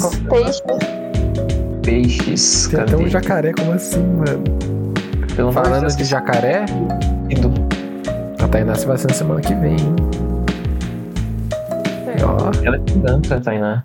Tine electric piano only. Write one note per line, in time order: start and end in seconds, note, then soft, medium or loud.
0.00 0.14 F3 medium
0.00 0.14 A#3 medium
0.00 0.14 D#4 medium
0.00 0.13 G4 medium
0.00 0.14 G#4 loud
0.65 1.12 F#3 medium
0.65 1.13 B3 medium
0.65 1.13 E4 medium
0.65 0.73 G4 medium
0.74 1.17 G#4 medium
1.15 1.81 F#3 medium
1.15 1.81 B3 medium
1.15 1.82 E4 medium
1.15 1.82 F#4 medium
1.85 2.83 F#3 medium
1.85 2.83 B3 medium
1.85 2.84 E4 medium
1.85 2.84 F#4 medium
2.87 3.85 G#3 medium
2.87 3.86 C#4 medium
2.87 3.87 F#4 medium
2.87 2.96 A4 medium
2.96 3.90 A#4 loud
3.92 4.10 G#3 medium
3.92 4.11 C#4 medium
3.92 4.11 F#4 medium
3.92 4.12 A#4 medium
4.12 5.40 G#3 medium
4.12 5.40 C#4 medium
4.12 5.41 F#4 medium
4.12 4.19 G#4 medium
4.22 5.45 A#4 medium
6.18 6.65 G#3 medium
6.18 6.65 C#4 medium
6.18 6.66 F#4 medium
6.18 6.66 A#4 medium
6.67 7.33 G#3 medium
6.67 7.33 C#4 medium
6.67 7.34 F#4 medium
6.67 7.34 A#4 medium
7.36 8.34 G#3 medium
7.36 8.35 C#4 medium
7.36 8.35 F#4 medium
7.36 8.36 C#5 medium
8.39 9.37 F3 loud
8.39 9.38 A#3 loud
8.39 9.39 D#4 loud
8.39 8.49 F#4 medium
8.49 9.42 G#4 loud
9.44 9.61 F3 medium
9.44 9.62 A#3 medium
9.44 9.63 D#4 medium
9.44 9.63 G#4 loud
9.63 10.91 F3 medium
9.63 10.92 A#3 medium
9.63 10.92 D#4 medium
9.63 9.70 G4 medium
9.73 10.96 G#4 medium
11.69 12.16 F#3 medium
11.69 12.16 B3 medium
11.69 12.17 E4 medium
11.69 11.76 G4 medium
11.79 12.21 G#4 medium
12.19 12.84 F#3 medium
12.19 12.85 B3 medium
12.19 12.85 E4 medium
12.19 12.86 F#4 medium
12.89 13.38 F#3 medium
12.89 13.38 B3 medium
12.89 13.38 E4 medium
12.89 13.38 F#4 medium